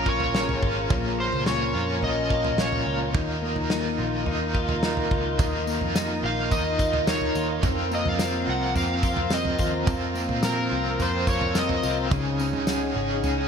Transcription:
Already playing: A#1 A#2 F3 A#3 C#4 F4 A#4 C#5 A#5
0.06 F4 C#5, kick
0.20 floor tom
0.34 C#4 G#4, snare
0.49 floor tom
0.61 G#1 A#3 C#4 F4, kick
0.90 A#1 A#2 F3 A#3 C#4 F4, kick, floor tom
1.18 A#3 C5
1.33 C#2, floor tom
1.46 C#4 C#5, snare
1.73 F2 A#3 C#4 F4
2.01 A#1 A#2 F3 A#3 C#4 D#5, floor tom
2.05 C#4 F4
2.30 F4, kick
2.45 floor tom
2.58 C#4 C#5, snare
2.72 floor tom
2.86 C#2 F4
3.13 D#2 D#3 A#3 F4 A#4 D#5, kick, floor tom
3.17 D#4 F4
3.42 A#3
3.56 D#2, floor tom
3.70 D#4, snare
3.98 A#1 F4
4.24 D#2 D#3 A#3 D#4, floor tom
4.28 D#4 F4
4.54 F4, kick
4.69 floor tom
4.82 D#4, snare
4.97 floor tom
5.11 C#2 F4, kick
5.39 D#2 D#3 A#3 D#4 F4, kick, floor tom, tambourine
5.67 A#3, tambourine
5.81 F2, floor tom
5.94 D#4, snare, tambourine
6.22 A#1 A#3 D#4 F4 F5
6.49 D#2 D#3 A#3 D#4 D#5, kick, floor tom, tambourine
6.53 D#4 F4
6.79 F4, kick, tambourine
6.93 floor tom
7.07 D#4 A#4 C#5, snare, tambourine
7.21 floor tom
7.35 D#2 F4, tambourine
7.61 F2 F3 A#3 C4 F4 A#4 C5, kick, floor tom, tambourine
7.91 A#3 D#5, tambourine
8.05 F2 F5, floor tom
8.19 C4, snare, tambourine
8.45 C2 A#3 C4 F4
8.50 F#5
8.74 F2 F3 A#3 C4 F5, floor tom, tambourine
8.79 F4
9.03 F4, kick, tambourine
9.16 floor tom
9.30 C4 D#5, snare, tambourine
9.45 floor tom
9.58 D#2 F4, kick, tambourine
9.86 F2 F3 A#3 C4 F4 F5, kick, floor tom, tambourine
10.14 A#3, tambourine
10.29 A#2, floor tom
10.42 C4 A#4, snare, tambourine
10.70 C2 A#3 C4 F4
10.98 F2 F3 A#3 C4 F4 C5, floor tom, tambourine
11.27 F4 C#5, kick, tambourine
11.41 floor tom
11.55 C4 D#5, snare, tambourine
11.69 floor tom
11.82 C2 A#3 C4 F4, tambourine
12.10 C#2 C#3 G#3 C#4 D#4 G#4 C#5 G#5, kick, floor tom, tambourine
12.39 C#4, tambourine
12.53 C#2, floor tom
12.67 D#4 F#5, snare, tambourine
12.94 G#1 C#4 D#4 G#4
13.23 C#2 C#3 G#3 C#4 D#4 G#4, floor tom, tambourine
13.38 D#4

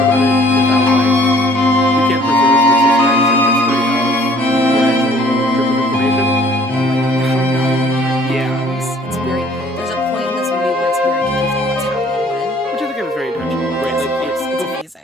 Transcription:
Already playing: G#2 F5
0.10 C4 F4 G#5
0.87 C#6
1.54 C4 F4 C6
2.22 A#2 C#4 F4 A#5
2.99 D#6
3.68 C#4 F4 C#6
4.38 A#2 C4 E4 G5
5.17 C4 E4 C6
5.92 G#2 C4 F4 G#5
6.70 C3 C4 E4 G5
7.52 E4
7.91 G4
8.29 E4
8.68 F4
9.04 F2 G#3 C5
9.23 C4
9.41 F4
9.60 G#4 C#5
9.77 F4 C5 D#5
9.97 C4 F5
10.14 G#3 D#5
10.33 C4
10.51 F4 F5
10.69 G#4
10.86 F4
11.04 C4
11.21 C#2 F4 G5
11.41 G#4 G#5
11.57 C5 G5
11.76 C#5 D#5
11.93 A#4 C5 F5
12.13 G#4
12.28 F4 G#4
12.49 G#4
12.64 C5 C#5
12.85 C#5
13.00 A#4 C5
13.20 G#4
13.35 E2 C4 C5 E5
13.54 E4
13.71 G4
13.87 C5
14.05 G4
14.22 E4
14.40 C4 G5
14.58 E4
14.74 G4 C#5 G#5

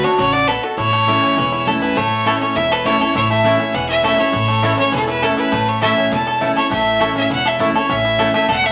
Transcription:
Already playing: A3 F#4 A4
0.04 D4 F#4 C#5
0.18 A1 C#3 F#3 C#5
0.32 F#4 D5
0.48 B2 A4 B4
0.63 F#4 A4
0.77 A1 A2 E4 C#5
0.93 A3
1.07 E3 A3 C#4 E4
1.23 C#4
1.36 E1 E2 E3
1.52 E4
1.65 E3 A3 C#4 E4 A4
1.82 E4 B4
1.95 A1 A2 A3 C#5
2.24 E3 A3 C#4 E4 A4 C#5 A5
2.40 C#4 E4 C#5
2.55 E1 E2 E4 E5
2.72 A4 B4
2.84 E3 A3 C#4 E4 C#5 A5
2.99 C#4 E4 A4
3.13 A1 A2 E4 C#5
3.30 A3 E5
3.43 E3 A3 C#4 E4 C#5 A5
3.57 C#4 E4
3.72 E1 E2 E3 F#5
3.89 E4 E5
4.02 E3 A3 C#4 E4 A4 C#5 E5 A5
4.18 C#4 E4 C#5
4.32 A1 A2 E4
4.48 A3
4.62 E3 A3 C#4 E4 C#5 A5
4.77 C#4 E4 C#5
4.92 E1 E2 E3 A4
5.08 E4 B4
5.22 E3 A3 C#4 E4 A4 C#5 A5
5.37 E4 B4
5.52 A1 A2 A3
5.68 C#5
5.82 E3 A3 C#4 E4 A4 C#5 E5 A5
5.98 C#4
6.12 E1 E2 E4 A5
6.27 A4
6.41 E3 A3 C#4 E4 C#5 A5
6.56 C#4 E4 A4 C#5
6.70 A1 A2 A3 E5
7.00 E3 A3 C#4 E4 A4 C#5 A5
7.14 C#4 E4 E5
7.30 E1 E2 E4 F#5
7.45 A4 E5
7.59 E3 A3 C#4 E4 C#5 A5
7.74 C#4 E4 A4 C#5
7.89 A1 A2 C#4 E5
8.05 E4
8.18 E3 A3 C#4 E4 A4 C#5 A5
8.34 A3 C#4 E4 E5
8.48 E1 E2 A4 F#5
8.64 A3 E5

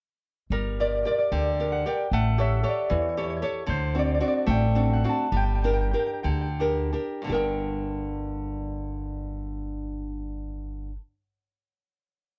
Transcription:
0.50 G1 G3 A#4
0.80 G4 A#4 D5
0.90 D5
0.95 D5
1.03 G4 A#4 D5
1.11 D5
1.18 D5
1.32 D2 D3 G5
1.60 G4 A#4 D5
1.72 F#5
1.86 G4 A#4 D5 G5
2.11 A1 A3 F#5
2.38 G4 A4 C#5 E5
2.63 G4 A4 C#5
2.68 D5
2.90 E2 E3 C#5
3.02 C#5
3.09 C#5
3.17 G4 A4 C#5
3.24 C#5
3.30 C#5
3.37 C#5
3.42 G4 A4 C#5
3.67 D2 D3 C5
3.95 C4 D4 F#4
3.99 D5
4.05 D5
4.14 D5
4.20 C4 D4 F#4 D5
4.28 D5
4.37 D5
4.47 A1 A3 G5
4.75 C4 D4 F#4
4.93 F#5
5.04 C4 D4 F#4
5.09 A5
5.32 G1 G3
5.36 G5
5.46 G5
5.55 G5
5.62 D4 G4 A#4 G5
5.73 G5
5.81 G5
5.91 D4 G4 A#4 G5
5.99 G5
6.06 G5
6.13 G5
6.23 D2 D3 G5
6.31 G5
6.41 G5
6.60 D4 G4 A#4
6.93 D4 G4 A#4
7.22 G2 D3
7.27 G1 D4 G4
7.32 A#4 G5

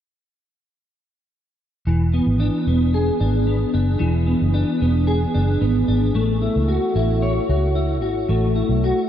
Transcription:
1.87 E1 E3
2.14 B3
2.27 G#1
2.40 D4
2.67 E1 B3
2.94 G#4
3.20 G#1 D4
3.47 B3
3.74 F#1 D4
3.99 E1 E3
4.27 B3
4.42 F#1
4.54 D4
4.82 E1 B3
5.07 G#4
5.34 F#1 D4
5.61 G#1 B3
5.88 G#1 D4
6.15 A1 A3
6.42 E4
6.56 C#2
6.68 F#4
6.95 A1 E4
7.22 C#5
7.49 C#2 F#4
7.75 E4
8.02 G#1 F#4
8.29 A1 A3
8.56 E4
8.69 B1
8.84 F#4

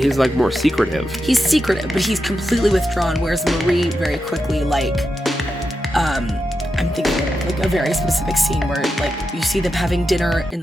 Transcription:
Already playing: C2 D#3 A#3 G4 A#4
0.02 A#3, finger snap, closed hi-hat
0.11 D#4, percussion blips
0.25 D#4, finger snap, closed hi-hat
0.33 F3
0.47 A#3
0.56 A#3 G4, finger snap, percussion blips
0.60 finger snap
0.63 finger snap
0.70 D#4, closed hi-hat
0.78 D#4 A#4, finger snap
0.92 F3, closed hi-hat
1.00 A#3
1.14 A#3, finger snap
1.19 closed hi-hat
1.23 D#4
1.37 D#4, finger snap, closed hi-hat
1.45 F3, percussion blips
1.59 A#3, closed hi-hat
1.65 A#3, finger snap, closed hi-hat
1.72 closed hi-hat
1.81 D#4, closed hi-hat
1.90 F4, finger snap, percussion blips
1.95 finger snap, percussion blips
1.97 percussion blips
2.04 A#3, finger snap, closed hi-hat
2.12 F4
2.26 F4, finger snap
2.35 G3
2.49 F3, finger snap, closed hi-hat
2.50 closed hi-hat
2.52 closed hi-hat
2.54 closed hi-hat
2.55 A#1 G#3 F5, closed hi-hat
2.57 C#3 C#4, closed hi-hat, crash
2.71 kick, closed hi-hat
2.80 A#1
2.93 closed hi-hat
3.02 D#5, closed hi-hat
3.16 finger snap, kick
3.24 F1
3.38 closed hi-hat
3.47 G#1 C#5, snare, closed hi-hat, percussion blips
3.61 finger snap, kick, closed hi-hat
3.62 kick
3.64 kick
3.66 kick
3.67 F2 C5, finger snap, kick, percussion blips
3.83 finger snap, closed hi-hat
3.91 closed hi-hat
4.05 A#1, finger snap, kick, closed hi-hat
4.14 A#4, percussion blips
4.28 closed hi-hat
4.36 A#1 D#5, closed hi-hat
4.50 kick, closed hi-hat
4.59 A#1 C#5
4.73 closed hi-hat
4.81 closed hi-hat
4.95 kick
5.03 F1 F5
5.17 closed hi-hat
5.26 snare, closed hi-hat
5.40 finger snap, kick, closed hi-hat
5.48 percussion blips
5.62 A#1, closed hi-hat
5.71 closed hi-hat
5.84 finger snap, kick, closed hi-hat
5.93 A#1
6.07 closed hi-hat
6.15 F1 D#3 G3 F5, closed hi-hat
6.29 kick, closed hi-hat
6.38 F1
6.52 closed hi-hat
6.60 D#5, closed hi-hat
6.74 finger snap, kick
6.76 finger snap
6.78 finger snap
6.80 C2, finger snap
6.96 closed hi-hat
7.05 D#1 C#5, snare, closed hi-hat, percussion blips
7.08 snare
7.12 snare
7.15 finger snap, kick, snare
7.27 C2 C5, finger snap, percussion blips
7.32 percussion blips
7.35 percussion blips
7.41 finger snap, closed hi-hat, percussion blips
7.47 closed hi-hat, percussion blips
7.64 F1, finger snap, kick, closed hi-hat
7.72 D#5, percussion blips
7.77 percussion blips
7.80 percussion blips
7.86 closed hi-hat, percussion blips
7.92 F1 F5, closed hi-hat, percussion blips
8.08 kick, closed hi-hat
8.17 F1 G#5
8.31 closed hi-hat
8.53 kick, closed hi-hat
8.62 C2 G#5, percussion blips
8.76 closed hi-hat
8.84 snare, closed hi-hat
8.98 finger snap, kick, closed hi-hat
9.04 finger snap
9.06 finger snap, percussion blips
9.11 finger snap
9.14 finger snap
9.20 F1, closed hi-hat
9.29 closed hi-hat
9.43 finger snap, kick, closed hi-hat
9.51 F1
9.65 closed hi-hat
9.74 A#1 C#3 C#4 F5, closed hi-hat
9.87 kick, closed hi-hat
9.96 A#1
10.10 closed hi-hat
10.18 D#5, closed hi-hat
10.32 finger snap, kick
10.41 F1

